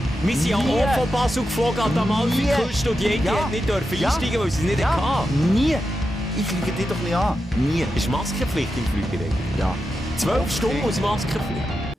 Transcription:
<<
  \new Staff \with { instrumentName = "Lead electric guitar" } { \time 4/4 \key c \phrygian \tempo 4 = 100 r1 | r1 | r1 | r1 |
r2. g''8 f''8 | }
  \new Staff \with { instrumentName = "Distorted electric guitar" } { \clef bass \time 4/4 \key c \phrygian <des, aes, des>8 <ees, bes, ees>8. <c, g,>16 <aes, ees aes>4. <bes, f bes>4 | r8 <c, g,>16 <ees, bes, ees>8 <g, d g>8. <c, g, c>8. <des, aes,>16 <c, g,>8 <c, g, c>8 | <des, aes, des>8 <ees, bes, ees>8. <c, g,>16 <aes, ees aes>4. <bes, f bes>4 | r8 <c, g,>16 <ees, bes, ees>8 <g, d g>8. <c, g, c>8. <des, aes,>16 <c, g,>8 <c, g, c>8 |
<des, aes, des>8 <ees, bes, ees>8. <c, g,>16 <aes, ees aes>8. <f, c>16 <c, g,>16 <aes, ees>16 <ees, bes,>16 <des, aes, des>8. | }
  \new Staff \with { instrumentName = "Distorted electric guitar" } { \clef bass \time 4/4 \key c \phrygian <des, aes, des>8 <ees, bes, ees>8. <c, g,>16 <aes, ees aes>4. <bes, f bes>4 | r8 <c, g,>16 <ees, bes, ees>8 <g, d g>8. <c, g, c>8. <des, aes,>16 <c, g,>8 <c, g, c>8 | <des, aes, des>8 <ees, bes, ees>8. <c, g,>16 <aes, ees aes>4. <bes, f bes>4 | r8 <c, g,>16 <ees, bes, ees>8 <g, d g>8. <c, g, c>8. <des, aes,>16 <c, g,>8 <c, g, c>8 |
<des, aes, des>8 <ees, bes, ees>8. <c, g,>16 <aes, ees aes>8. <f, c>16 <c, g,>16 <aes, ees>16 <ees, bes,>16 <des, aes, des>8. | }
  \new Staff \with { instrumentName = "Distorted electric guitar" } { \clef bass \time 4/4 \key c \phrygian <des, aes, des>8 <ees, bes, ees>8. <c, g,>16 <aes, ees aes>4. <bes, f bes>4 | r8 <c, g,>16 <ees, bes, ees>8 <g, d g>8. <c, g, c>8. <des, aes,>16 <c, g,>8 <c, g, c>8 | <des, aes, des>8 <ees, bes, ees>8. <c, g,>16 <aes, ees aes>4. <bes, f bes>4 | r8 <c, g,>16 <ees, bes, ees>8 <g, d g>8. <c, g, c>8. <des, aes,>16 <c, g,>8 <c, g, c>8 |
<des, aes, des>8 <ees, bes, ees>8. <c, g,>16 <aes, ees aes>8. <f, c>16 <c, g,>16 <aes, ees>16 <ees, bes,>16 <des, aes, des>8. | }
  \new Staff \with { instrumentName = "Picked electric bass" } { \clef bass \time 4/4 \key c \phrygian des,,8 ees,,8. c,,16 aes,,4. bes,,4 | r8 c,,16 ees,,8 g,,8. c,,8. des,,16 c,,8 c,,8 | des,,8 ees,,8. c,,16 aes,,4. bes,,4 | r8 c,,16 ees,,8 g,,8. c,,8. des,,16 c,,8 c,,8 |
des,,8 ees,,8. c,,16 aes,,8. f,,16 c,,16 aes,,16 ees,,16 des,,8. | }
  \new DrumStaff \with { instrumentName = "Drums" } \drummode { \time 4/4 <hho bd>8 hho8 <hho sn>16 bd16 hho8 <hho bd>8 hho16 sn16 <hho sn>8 hho16 sn16 | <cymc bd>8 <hho bd>8 <hho sn>16 bd16 hho8 <hho bd>8 hho16 <bd sn>16 <hho sn>8 <hho bd>16 sn16 | <hho bd>8 hho8 <hho sn>16 bd16 hho8 <hho bd>8 hho16 sn16 <hho sn>8 hho8 | <hho bd>8 <hho bd>8 <hho sn>16 bd16 hho8 <hho bd>8 hho16 bd16 <hho sn>8 <hho bd>8 |
<hho bd>8 hho8 <hho sn>16 bd16 hho8 sn16 sn8 tommh16 toml8 tomfh16 tomfh16 | }
>>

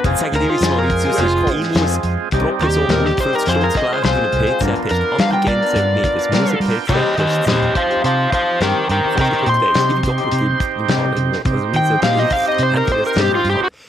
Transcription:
<<
  \new Staff \with { instrumentName = "Electric slide guitar" } { \time 4/4 \key c \minor \tempo 4 = 105 r8 bes'16 f'8 bes'8. f'8 r4. | r8 g'8 bes'16 g'16 c''16 bes'16 c''16 bes'16 ees''16 c''16 c''4 | r8 ais'8 f''16 g''16 d''2 r8 | <g' ees''>8 <g' ees''>8 <g' ees''>8 <c'' f''>8 <c'' f''>8 <c'' f''>8 <bes' g''>8 <bes' g''>8 |
<bes' g''>8 c'''2 r4. | r8 g''8 f''16 ees''16 f''16 ees''16 c''16 bes'16 c''16 bes'16 g'16 f'16 g'16 fis'16 | }
  \new Staff \with { instrumentName = "Tonewheel organ" } { \time 4/4 \key c \minor << { r1 | r1 | r2. f''8 g''8 | r1 |
r1 | r1 | } \\ { <aes c' f' aes'>1 | <g c' ees' g'>2 <aes c' f' aes'>2 | <b d' f' ais'>1 | <c' ees' g' c''>1~ |
<c' ees' g' c''>1 | <c' ees' g' c''>1 | } >> }
  \new Staff \with { instrumentName = "Clean electric guitar" } { \time 4/4 \key c \minor <f c' f' aes'>16 r8. <f c' f' aes'>16 r8 <c' f' aes'>16 r4 <f c' f' aes'>16 r8. | <g c' ees' g'>16 r8. <g c' ees' g'>16 r8 <c' ees' g'>16 <f c' f' aes'>16 r8. <f c' f' aes'>16 r8 <c' f' aes'>16 | <f b d' ais'>16 r8. <f b d' ais'>16 r8 <b d' ais'>16 r4 <f b d' ais'>16 r8. | <g c' ees' g'>16 r8. <g c' ees' g'>16 r8 <c' ees' g'>16 r4 <g c' ees' g'>16 r8 <c' ees' g'>16 |
r4 <g c' ees' g'>16 r8 <c' ees' g'>16 r4 <g c' ees' g'>16 r8. | r4 <g c' ees' g'>16 r8 <c' ees' g'>16 r4 <g c' ees' g'>16 r8. | }
  \new Staff \with { instrumentName = "Fingered electric bass" } { \clef bass \time 4/4 \key c \minor f,,16 r16 d,16 r16 f,4 f,,8 r8 f,8 f,16 r16 | c,16 r16 ees,8 ees,8 r8 f,8 r8 c,16 r16 c,16 r16 | g,16 r16 f,16 r16 g4 g,8 r8 g8 g16 r16 | c16 r16 ees8 bes,8 r8 c8 r8 g,16 r16 g,16 r16 |
c16 r16 bes,16 r16 c4 c8 r8 c8 c16 r16 | c16 r16 ees8 bes,8 r8 c8 r8 g,16 r16 g,16 r16 | }
  \new DrumStaff \with { instrumentName = "Drums" } \drummode { \time 4/4 <hh bd>16 hh16 hh8 <hh sn>8 <hh bd>16 hh16 hh8 <hh bd>16 <hh sn>16 <hh sn>16 hh16 hh8 | <hh bd>8 hh16 hh16 <hh sn>16 sn16 <hh bd>16 hh16 hh16 hh16 <hh bd sn>8 <hh sn>8 hh16 hh16 | <hh bd>16 hh16 hh8 <hh sn>8 <hh bd>16 hh16 hh8 <hh bd>16 hh16 <hh sn>16 hh16 hho8 | <cymc bd>8 hh8 <hh sn>16 hh16 <hh bd>16 hh16 hh8 <hh bd>8 <hh sn>8 hh8 |
<hh bd>16 hh16 hh8 <hh sn>16 hh16 <hh bd>16 hh16 hh8 <hh bd>8 <hh sn>8 hh16 sn16 | <hh bd>8 hh8 <hh sn>16 <hh sn>16 <hh bd>16 hh16 hh8 <hh bd>8 <hh sn>8 hh8 | }
>>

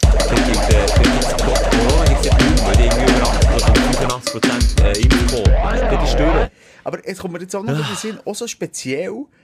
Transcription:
<<
  \new Staff \with { instrumentName = "Wobble bass" } { \clef bass \time 4/4 \key c \phrygian \tempo 4 = 177 f,,4. f,,2~ f,,8 | f,,4. f,,2~ f,,8 | f,,4. f,,2~ f,,8 | r1 |
f,,2. r4 | r1 | }
  \new DrumStaff \with { instrumentName = "Drums" } \drummode { \time 4/4 <hh bd cymr>16 cymr16 <hh cymr ss tamb>16 cymr16 <hh cymr sn>16 <hh sn tamb>16 <hh cymr tamb>16 <sn tamb>16 <hh bd cymr>16 <ss sn>16 <hh hho tamb>16 <hh bd ss>16 <hh cymr sn>16 <hh sn>16 <hh cymr tamb>16 hh16 | <hh cymr>16 sn16 <hh cymr ss tamb>16 cymr16 <hh cymr sn>16 <hh sn tamb>16 <hh bd cymr sn tamb>16 <sn tamb>16 <hh bd cymr ss>16 <ss sn>16 <hh cymr tamb>16 <hh bd sn>16 <hh cymr sn>16 <hh bd cymr>16 <hh cymr ss tamb>16 <hh sn>16 | <hh bd cymr>16 cymr16 <hh cymr ss tamb>16 cymr16 <hh cymr sn>16 <hh sn tamb>16 <hh cymr tamb>16 <sn tamb>16 <hh bd cymr>16 <ss sn>16 <hh hho tamb>16 <hh bd ss>16 <hh cymr sn>16 <hh sn>16 <hh cymr tamb>16 hh16 | hh8 <hh ss tamb>8 <hh sn>16 <hh tamb>16 <hh bd tamb>16 tamb16 <hh bd ss>16 ss16 <hh tamb>16 <hh bd>16 <hh sn>16 <hh bd>16 <hh ss tamb>16 hh16 |
bd4 r4 r4 r4 | r4 r4 r4 r4 | }
>>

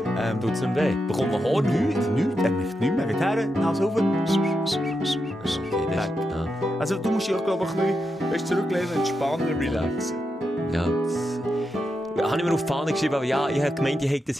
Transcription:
\new Staff \with { instrumentName = "Nylon-string guitar" } { \time 4/4 \key a \mixolydian \tempo 4 = 103 << { <fis d' fis'>8 r16 <fis d' fis'>8 <fis d' fis'>8. <gis b eis'>8. <gis b eis'>8 <gis b eis'>8. | <cis' fis' ais'>8 r16 <cis' fis' ais'>8 <cis' fis' ais'>8. <g cis' e'>8 r16 <g cis' e'>8 <g cis' e'>8. | \key d \major <a cis' fis'>16 r16 <a cis' fis'>8 r16 <a cis' fis'>8 <d' g' b'>8. <d' g' b'>8 r16 <d' g' b'>8. | <e' g' cis''>16 r16 <e' g' cis''>8. <e' g' cis''>8. <b d' g'>8 <b d' g'>8 r16 <b d' g'>8. |
<b e' fis'>8 r16 <b e' fis'>4 <b d' gis'>8. <b d' gis'>4 <b d' gis'>16 r16 | <e' g' d''>8 r16 <e' g' d''>8 <e' g' d''>8. <e' g' d''>8 r16 <e' g' d''>8. <e' g' d''>16 r16 | } \\ { b,4 fis4 cis4 gis,4 | fis4 cis4 a,4 e4 | d4 a,4 e4 b,4 | a4 e4 e4 b,4 |
d4 a4 e4 b,4 | a4 e4 a4 e4 | } >> }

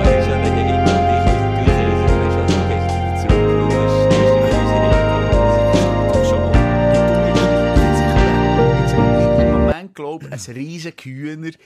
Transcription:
<<
  \new Staff \with { instrumentName = "String section" } { \time 4/4 \key f \dorian \tempo 4 = 74 <f'' g''>1 | <aes c'' bes''>1 | <g' d'' bes''>1 | }
  \new Staff \with { instrumentName = "Soft synth lead" } { \time 4/4 \key f \dorian c''8 f''2 r4. | aes'8 c''4 ees''4 d''4 c''16 d''16~ | d''2~ d''8 bes'8 d''4 | }
  \new Staff \with { instrumentName = "Grand piano" } { \time 4/4 \key f \dorian << { r2. r16 f''16 g''16 f''16~ | f''16 r2. r8. | r1 | } \\ { <aes c' f' aes'>8 <aes c' f' g'>8 <aes c' f' aes'>8 <aes c' f' g'>8 <aes c' f' aes'>8 <aes c' f' bes'>8 r4 | <bes c' ees' aes'>8 <bes c' ees' aes'>8 <bes c' ees' g'>8 <bes c' ees' g'>8 <bes c' ees' bes'>8 <bes c' ees' f'>8 <bes c' ees' f'>8 <bes c' ees' bes'>8 | <bes d' f' g'>8 <bes d' f' bes'>8 <bes d' f' bes'>8 <bes d' f' g'>8 <bes d' f' g'>8 <bes d' f' bes'>8 <bes d' f' bes'>8 <bes d' f' g'>8 | } >> }
  \new Staff \with { instrumentName = "Grand piano" } { \clef bass \time 4/4 \key f \dorian r1 | aes,4. r2 r8 | bes,4. r2 r8 | }
  \new Staff \with { instrumentName = "Clean electric guitar" } { \time 4/4 \key f \dorian <f aes c' f' g'>2 <f aes c' f' g'>2 | <aes c' ees' bes'>8 <c' ees' bes'>8 <aes c' ees' bes'>4 <aes c' ees' bes'>2 | <bes, d f bes d' g'>8 <f bes d' g'>4. <bes, d f bes d' g'>2 | }
  \new Staff \with { instrumentName = "Fretless electric bass" } { \clef bass \time 4/4 \key f \dorian f,,4. aes,,8 f,,2 | aes,,4. aes,,4 aes,,4 f,,8 | bes,,4. d,8 bes,,2 | }
  \new DrumStaff \with { instrumentName = "Drums" } \drummode { \time 4/4 <hh bd>8 hh8 <hh sn>8 <hh bd>8 <hh bd>8 <hh bd>8 <hh sn>8 hh8 | <hh bd>8 hh8 <hh sn>8 hh8 <hh bd>8 <hh bd>8 <hh sn>8 hh8 | <hh bd>8 hh8 <hh sn>8 <hh bd>8 <bd sn>8 tommh16 tommh16 toml8 tomfh16 tomfh16 | }
>>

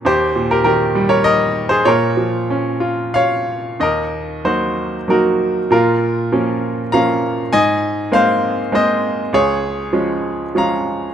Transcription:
<<
  \new Staff \with { instrumentName = "Grand piano" } { \time 3/4 \key bes \dorian \tempo 4 = 98 <g' c''>8. <g' bes'>16 <g' bes'>8. <bes' des''>16 <bes' ees''>8. <aes' c''>16 | <bes' des''>2 <des'' f''>4 | \key ees \dorian <bes' ees''>4 <ges' c''>4 <ges' bes'>4 | <f' bes'>2 <f'' bes''>4 |
<ees'' aes''>4 <c'' f''>4 <c'' ees''>4 | <aes' des''>2 <f'' bes''>4 | }
  \new Staff \with { instrumentName = "Grand piano" } { \clef bass \time 3/4 \key bes \dorian ees,8 bes,8 ees8 g4. | bes,8 f8 des'8 f'4. | \key ees \dorian ees,4 <ges bes ees'>4 <ges bes ees'>4 | bes,4 <f bes des'>4 <f bes des'>4 |
aes,4 <aes bes c'>4 <aes bes c'>4 | des,4 <f aes des'>4 <f aes des'>4 | }
>>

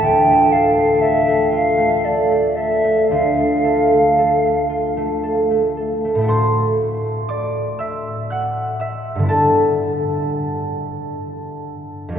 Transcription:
<<
  \new Staff \with { instrumentName = "Flute" } { \time 6/8 \key a \minor \tempo 4. = 40 g''8 f''8 e''8 f''8 d''8 e''8 | f''4. r4. | r2. | r2. | }
  \new Staff \with { instrumentName = "Harp" } { \time 6/8 \key a \minor << { r2. | r2. | <c'' c'''>4 <d'' d'''>8 <e'' e'''>8 <fis'' fis'''>8 <e'' e'''>8 | <a' a''>2. | } \\ { <d, a a'>16 f'16 a'16 a16 a'16 a16 f'16 a16 a'16 a16 a'16 a16 | d,16 f'16 a'16 a16 a'16 a16 f'16 a16 a'16 a16 a'16 a16~ | a2.~ | a2. | } >> }
  \new Staff \with { instrumentName = "Harp" } { \time 6/8 \key a \minor r2. | r2. | <a, a e' fis' a'>2. | <g, d b e'>2. | }
>>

